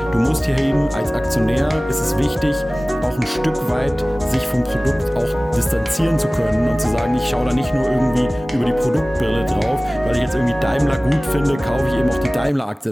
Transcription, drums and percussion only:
0.25 shaker
0.39 kick, shaker
0.58 finger snap, shaker
0.91 shaker
1.04 kick, shaker
1.24 udu, shaker
1.56 udu, shaker
1.70 finger snap, kick, shaker
1.90 shaker
2.22 udu, shaker
2.36 kick, shaker
2.56 shaker
2.89 shaker
3.02 kick, shaker
3.22 finger snap, shaker
3.55 shaker
3.68 kick, shaker
3.88 udu, shaker
4.20 udu, shaker
4.34 finger snap, kick, shaker
4.54 shaker
4.86 udu, shaker
5.00 kick, shaker
5.20 shaker
5.53 shaker
5.66 kick, shaker
5.86 finger snap, shaker
6.19 shaker
6.32 kick, shaker
6.50 udu, shaker
6.84 udu, shaker
6.98 finger snap, kick, shaker
7.17 shaker
7.50 shaker
7.64 kick, shaker
7.84 shaker
8.16 shaker
8.30 kick, shaker
8.49 finger snap, shaker
8.82 shaker
8.96 kick, shaker
9.14 udu, shaker
9.48 udu, shaker
9.62 finger snap, kick, shaker
9.81 shaker
10.13 udu, shaker
10.27 kick, shaker
10.47 shaker
10.80 shaker
10.93 kick, shaker
11.12 finger snap, shaker
11.45 shaker
11.59 kick, shaker
11.78 udu, shaker
12.11 udu, shaker
12.25 finger snap, kick, shaker
12.45 shaker

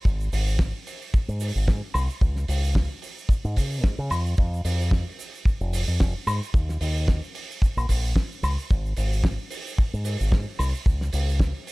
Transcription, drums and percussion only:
0.05 kick, shaker
0.20 shaker
0.33 open hi-hat, shaker
0.47 shaker
0.59 kick, snare, shaker
0.87 open hi-hat, shaker
1.02 shaker
1.14 kick, shaker
1.29 shaker
1.40 open hi-hat, shaker
1.56 shaker
1.68 kick, snare, shaker
1.94 open hi-hat, high woodblock, shaker
2.10 shaker
2.21 kick, shaker
2.36 snare, shaker
2.48 open hi-hat, shaker
2.64 shaker
2.75 kick, snare, shaker
3.02 open hi-hat, shaker
3.18 shaker
3.29 kick, shaker
3.44 shaker
3.56 kick, open hi-hat, shaker
3.71 shaker
3.84 kick, snare, shaker
4.10 open hi-hat, high woodblock, shaker
4.26 shaker
4.37 kick, shaker
4.54 shaker
4.65 open hi-hat, shaker
4.81 shaker
4.91 kick, snare, shaker
5.19 open hi-hat, shaker
5.35 shaker
5.45 kick, shaker
5.61 shaker
5.73 open hi-hat, shaker
5.88 shaker
6.00 kick, snare, shaker
6.27 open hi-hat, high woodblock, shaker
6.43 shaker
6.54 kick, shaker
6.69 snare, shaker
6.81 open hi-hat, shaker
6.97 shaker
7.08 kick, snare, shaker
7.23 shaker
7.35 open hi-hat, shaker
7.51 shaker
7.62 kick, shaker
7.77 high woodblock, shaker
7.89 kick, open hi-hat, shaker
8.04 shaker
8.16 kick, snare, shaker
8.32 shaker
8.43 open hi-hat, high woodblock, shaker
8.59 shaker
8.70 kick, shaker
8.85 shaker
8.96 open hi-hat, shaker
9.13 shaker
9.24 kick, snare, shaker
9.50 open hi-hat, shaker
9.67 shaker
9.78 kick, shaker
9.94 shaker
10.05 open hi-hat, shaker
10.20 shaker
10.32 kick, snare, shaker
10.59 open hi-hat, high woodblock, shaker
10.74 shaker
10.86 kick, shaker
11.01 snare, shaker
11.13 open hi-hat, shaker
11.29 shaker
11.40 kick, snare, shaker
11.67 open hi-hat, shaker

